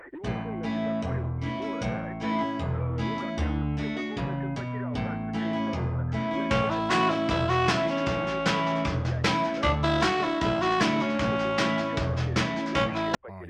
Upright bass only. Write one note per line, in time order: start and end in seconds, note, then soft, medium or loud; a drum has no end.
0.23 0.65 A1 medium
0.83 muted upright bass stroke medium
1.02 1.44 E1 medium
1.62 muted upright bass stroke medium
1.81 2.22 A1 medium
2.40 muted upright bass stroke medium
2.59 3.00 E1 medium
3.17 muted upright bass stroke medium
3.37 3.78 D2 medium
3.96 muted upright bass stroke medium
4.16 4.57 A1 medium
4.74 muted upright bass stroke medium
4.94 5.35 A1 medium
5.53 muted upright bass stroke medium
5.73 6.14 E1 medium
6.32 muted upright bass stroke medium
6.50 6.92 A1 loud
7.10 muted upright bass stroke medium
7.29 7.70 E1 medium
7.87 muted upright bass stroke medium
8.07 8.48 A1 loud
8.65 muted upright bass stroke medium
8.85 9.26 E1 medium
9.44 muted upright bass stroke medium
9.63 10.04 D2 medium
10.22 muted upright bass stroke medium
10.41 10.82 A1 medium
11.00 muted upright bass stroke medium
11.19 11.60 A1 loud
11.78 muted upright bass stroke medium
11.97 12.38 E1 loud
12.75 13.15 A1 loud